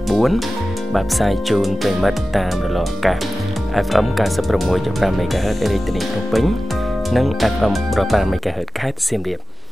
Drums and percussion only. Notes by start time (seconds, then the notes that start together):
0.07 closed hi-hat, tambourine
0.42 snare, closed hi-hat, tambourine
0.77 closed hi-hat, tambourine
1.12 kick, closed hi-hat
1.47 closed hi-hat, tambourine
1.64 closed hi-hat
1.81 snare, closed hi-hat, tambourine
2.17 kick, closed hi-hat, tambourine
2.51 closed hi-hat, tambourine
2.86 closed hi-hat, tambourine
3.21 snare, closed hi-hat, tambourine
3.56 kick, closed hi-hat, tambourine
3.91 kick, closed hi-hat, high tom
4.26 closed hi-hat, mid tom, tambourine
4.44 closed hi-hat
4.61 closed hi-hat, mid tom, tambourine
4.78 mid tom
4.96 closed hi-hat, floor tom, tambourine
5.13 floor tom
5.31 kick, closed hi-hat, crash, tambourine
5.66 kick, closed hi-hat, tambourine
6.00 snare, closed hi-hat, tambourine
6.35 kick, closed hi-hat, tambourine
6.71 kick, closed hi-hat, tambourine
7.05 closed hi-hat, tambourine
7.40 snare, closed hi-hat, tambourine
7.75 closed hi-hat, tambourine
7.93 closed hi-hat
8.10 kick, closed hi-hat, tambourine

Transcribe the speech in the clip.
9បាទផ្សាយជូនប្រិមិត្តតាមរលកអាកាស FM 96.5 MHz រាជធានីភ្នំពេញ និង FM 105 MHz ខេត្តសៀមរាប